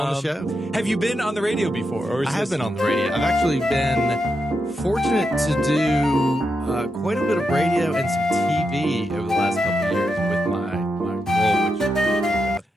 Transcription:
0.38 grand piano G2 F3
0.43 grand piano A#3 C4
0.49 grand piano A4
0.87 grand piano F3 A3 G4
1.50 grand piano G2 F3 A#3 C4
1.55 grand piano A4
2.60 grand piano G2
2.78 flute C5
2.87 grand piano G3 A3 A#3 C4 F4
3.06 flute D5
3.15 grand piano D2 D3, flute F5
3.42 grand piano G3 A3 A#3 C4 F4
3.60 flute E5
3.70 grand piano D2, flute F5
3.96 grand piano G3 A3 A#3 C4 F4
4.24 grand piano D2
4.50 grand piano G3 A3 A#3 C4 F4
4.78 grand piano D2
4.96 flute G5
5.04 grand piano G3 A3 A#3 C4 F4
5.22 flute E5
5.31 grand piano D2 D3, flute D5
5.49 flute C5
5.57 grand piano G3 A3 A#3 C4 F4
5.77 flute E5
5.86 grand piano D2, flute F5
6.03 flute A#5
6.13 grand piano G3 A3 A#3 C4 F4
6.40 grand piano D2 D3
6.67 grand piano G3 A3 A#3 C4 F4
6.95 grand piano G2
7.13 flute C5
7.20 grand piano G2 A#3 D4 F4
7.40 flute D5
7.48 grand piano F2 F3, flute F5
7.75 grand piano G2 A#3 D4 F4
7.93 flute E5
8.02 grand piano F2, flute F5
8.30 grand piano G2 A#3 D4 F4
8.56 grand piano F2
8.83 grand piano G2 A#3 D4 F4
9.10 grand piano F2 F3
9.29 flute G5
9.36 grand piano G2 A#3 D4 F4
9.56 flute E5
9.64 grand piano F2
9.82 flute D5
9.90 grand piano G2 A#3 D4 F4, flute C5
10.08 flute D5
10.17 grand piano F2 F3
10.45 grand piano G2 A#3 D4 F4
10.73 grand piano F2 F3
11.00 grand piano G2 A#3 D4 F4
11.27 grand piano F2, flute G5
11.53 grand piano G#3 D#4 F4 G4
11.80 grand piano C2 C3, flute D5
11.95 flute D#5
12.05 grand piano G#3 D#4 F4 G4
12.23 flute F5
12.34 grand piano C2

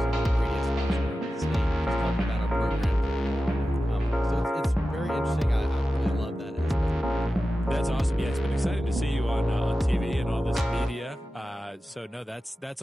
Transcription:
Already playing: detuned saw bass A#1, analog synth pad G#4 C#5
0.13 tine electric piano C#4 F4 G#4 A#4, closed hi-hat
0.25 detuned saw bass A#1, tine electric piano C#4 F4 G#4 A#4, analog synth pad A#5, kick, closed hi-hat
0.45 detuned saw bass C#2
0.77 closed hi-hat
0.90 snare, closed hi-hat
1.21 snare
1.42 detuned saw bass D#2, closed hi-hat
1.54 tine electric piano C#4 F4 G#4 A#4, kick, closed hi-hat
1.87 detuned saw bass A#1, tine electric piano C#4 F4 G#4 A#4, snare
2.06 closed hi-hat
2.19 detuned saw bass A#1, snare, closed hi-hat
2.51 tine electric piano C#4 F4 G#4 A#4
2.71 detuned saw bass G#1, closed hi-hat
2.83 tine electric piano C#4 F4 G#4 A#4, kick, closed hi-hat
3.03 detuned saw bass C#2
3.25 closed hi-hat
3.47 snare, closed hi-hat
3.67 detuned saw bass C#2
3.80 detuned saw bass A#1
4.00 closed hi-hat
4.12 tine electric piano C#4 F4 G#4 A#4, closed hi-hat
4.45 tine electric piano C#4 F4 G#4 A#4
4.64 kick, closed hi-hat
4.76 detuned saw bass D#2, snare, closed hi-hat
5.09 tine electric piano C#4 F4 G#4 A#4
5.29 closed hi-hat
5.41 detuned saw bass A#1, tine electric piano C#4 F4 G#4 A#4, analog synth pad D#5, kick, closed hi-hat
5.61 detuned saw bass C#2
5.93 closed hi-hat
6.06 snare, closed hi-hat
6.57 detuned saw bass D#2, closed hi-hat
6.71 tine electric piano C#4 F4 G#4 A#4, kick
7.03 detuned saw bass A#1, tine electric piano C#4 F4 G#4 A#4, snare
7.22 closed hi-hat
7.35 detuned saw bass A#1, snare, closed hi-hat
7.67 tine electric piano C#4 F4 G#4 A#4
7.87 detuned saw bass G#1, closed hi-hat
8.00 tine electric piano C#4 F4 G#4 A#4, kick
8.09 closed hi-hat
8.19 detuned saw bass C#2, snare
8.52 closed hi-hat
8.64 snare
8.84 detuned saw bass C#2
8.96 detuned saw bass A#1, snare
9.16 closed hi-hat
9.28 tine electric piano C#4 F4 G#4 A#4, closed hi-hat
9.61 detuned saw bass A#1, tine electric piano C#4 F4 G#4 A#4
9.81 kick
9.93 snare
10.13 detuned saw bass A#1, kick
10.25 tine electric piano C#4 F4 G#4 A#4
10.45 detuned saw bass A#1, tine electric piano C#4 F4 G#4 A#4, closed hi-hat
10.58 detuned saw bass A#1, tine electric piano C#4 F4 G#4 A#4, kick, clap

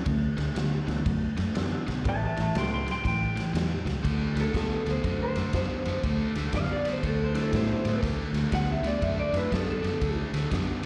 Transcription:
0.05 fingered electric bass D2, overdriven electric guitar D3 A3, kick, ride
0.37 fingered electric bass D2, overdriven electric guitar D3 A3, snare, ride
0.55 fingered electric bass D2, overdriven electric guitar D3 B3, snare, ride
0.87 fingered electric bass D2, overdriven electric guitar D3 B3, tonewheel organ E3 F#3 C4 D4, snare, ride
1.05 fingered electric bass F#2, overdriven electric guitar D3 A3, kick, ride
1.37 fingered electric bass F#2, overdriven electric guitar D3 A3, snare, ride
1.55 fingered electric bass F#2, overdriven electric guitar D3 B3, tonewheel organ E3 F#3 C4 D4, snare, ride
1.87 fingered electric bass B1, overdriven electric guitar D3 B3, snare, ride
2.04 fingered electric bass A1, overdriven electric guitar A2 E3, tonewheel organ G3 A3 B3 C#4, kick, ride
2.08 electric slide guitar E5 A5
2.25 electric slide guitar E5 A5
2.37 fingered electric bass A1, overdriven electric guitar A2 E3, snare, ride
2.41 electric slide guitar E5 A5
2.55 fingered electric bass C#2, overdriven electric guitar A2 F#3, tonewheel organ G3 A3 B3 C#4, electric slide guitar G5 C6, snare, ride
2.74 electric slide guitar G5 C6
2.87 overdriven electric guitar A2 F#3, snare, ride
2.91 electric slide guitar G5 C6
3.04 fingered electric bass A1, overdriven electric guitar A2 E3, electric slide guitar G5, kick, snare, ride
3.36 overdriven electric guitar A2 E3, snare, ride
3.53 fingered electric bass E2, overdriven electric guitar A2 F#3, snare, ride
3.85 fingered electric bass C#2, overdriven electric guitar A2 F#3, snare, ride
4.03 fingered electric bass D2, overdriven electric guitar D3 A3, kick, ride
4.35 fingered electric bass D2, overdriven electric guitar D3 A3, snare, ride
4.41 electric slide guitar A4
4.53 fingered electric bass D2, overdriven electric guitar D3 B3, kick, snare, ride
4.58 electric slide guitar A4
4.86 fingered electric bass D2, overdriven electric guitar D3 B3, snare, ride
4.91 electric slide guitar C5
5.03 fingered electric bass F#2, overdriven electric guitar D3 A3, kick, ride
5.23 electric slide guitar C5
5.35 fingered electric bass F#2, overdriven electric guitar D3 A3, snare, ride
5.53 fingered electric bass F#2, overdriven electric guitar D3 B3, electric slide guitar C5, kick, snare, ride
5.85 fingered electric bass F#2, overdriven electric guitar D3 B3, snare, ride
6.03 fingered electric bass D2, overdriven electric guitar D3 A3, kick, ride
6.35 fingered electric bass D2, overdriven electric guitar D3 A3, snare, ride
6.53 fingered electric bass F#2, overdriven electric guitar D3 B3, electric slide guitar F5, kick, snare, ride
6.72 electric slide guitar D5
6.85 overdriven electric guitar D3 B3, snare, ride
6.91 electric slide guitar C5
7.03 fingered electric bass D2, overdriven electric guitar D3 A3, electric slide guitar A4, kick, ride
7.24 electric slide guitar C5
7.34 overdriven electric guitar D3 A3, tonewheel organ F#3 A3 C4 D4 E4, snare, ride
7.40 electric slide guitar A4
7.52 fingered electric bass A2, overdriven electric guitar D3 B3, kick, snare, ride
7.56 electric slide guitar C5
7.85 fingered electric bass A2, overdriven electric guitar D3 B3, snare, ride
8.02 fingered electric bass D2, overdriven electric guitar D3 A3, kick, snare, ride
8.33 fingered electric bass D2, overdriven electric guitar D3 A3, snare, ride
8.51 fingered electric bass D2, overdriven electric guitar D3 B3, electric slide guitar F#5, kick, snare, ride
8.72 electric slide guitar E5
8.82 fingered electric bass D2, overdriven electric guitar D3 B3, snare, ride
8.86 electric slide guitar D5
9.01 fingered electric bass F#2, overdriven electric guitar D3 A3, electric slide guitar E5, kick, ride
9.20 electric slide guitar D5
9.32 fingered electric bass F#2, overdriven electric guitar D3 A3, tonewheel organ F#3 A3 C4 D4 E4, snare, ride
9.37 electric slide guitar B4
9.50 fingered electric bass F#2, overdriven electric guitar D3 B3, electric slide guitar A4, kick, snare, ride
9.70 electric slide guitar A4
9.82 fingered electric bass F#2, overdriven electric guitar D3 B3, snare, ride
10.01 fingered electric bass D2, overdriven electric guitar D3 A3, kick, ride
10.33 fingered electric bass D2, overdriven electric guitar D3 A3, snare, ride
10.51 fingered electric bass F#2, overdriven electric guitar D3 B3, kick, snare, ride

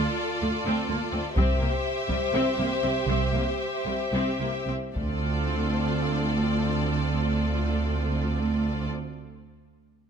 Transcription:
Already playing: viola section F4, violin section A4 D5
0.42 cello section D2, viola section A3
0.65 cello section D2, viola section C4
0.89 cello section D2, viola section A#3
1.12 cello section D2, viola section C4
1.36 cello section C2, double bass section C2, viola section C4 G4, violin section C5 E5, taiko
1.60 cello section C2, viola section A#3
2.09 cello section C2, viola section G3, taiko
2.33 cello section C2, viola section C4
2.58 cello section C2, viola section A#3
2.83 cello section C2, viola section C4
3.08 cello section C2, double bass section C2, viola section C4
3.34 cello section C2, viola section A#3
3.86 cello section C2, viola section G3
4.13 cello section C2, viola section C4
4.40 cello section C2, viola section A#3
4.67 cello section C2, viola section C4
4.95 cello section D2, double bass section D2, viola section C4 F4, violin section A4 D5, taiko

